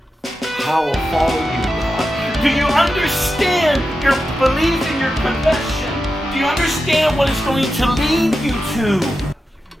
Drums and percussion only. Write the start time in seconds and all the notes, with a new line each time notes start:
0.24 snare
0.42 snare
0.59 snare
0.94 kick, floor tom
1.11 floor tom
1.20 kick
1.28 snare, floor tom
1.45 floor tom
1.63 kick, floor tom
1.81 kick, floor tom
1.99 snare, floor tom
2.17 floor tom
2.34 kick, floor tom
2.53 floor tom
2.61 kick
2.69 snare, floor tom
2.87 kick, floor tom
3.04 floor tom
3.22 kick, floor tom
3.39 snare, floor tom
3.57 floor tom
3.75 kick, floor tom
3.92 floor tom
4.02 kick
4.11 snare, floor tom
4.29 floor tom
4.46 kick, floor tom
4.64 kick, floor tom
4.81 snare, floor tom
4.99 floor tom
5.16 kick, floor tom
5.35 floor tom
5.43 kick
5.52 snare, floor tom
5.70 kick, floor tom
5.88 floor tom
6.04 kick, floor tom
6.57 kick, crash
6.93 snare, open hi-hat
7.10 kick
7.27 kick, open hi-hat
7.63 snare, open hi-hat
7.79 kick
7.97 kick, open hi-hat
8.33 snare, open hi-hat
8.49 kick
8.67 open hi-hat
9.02 snare, open hi-hat
9.19 kick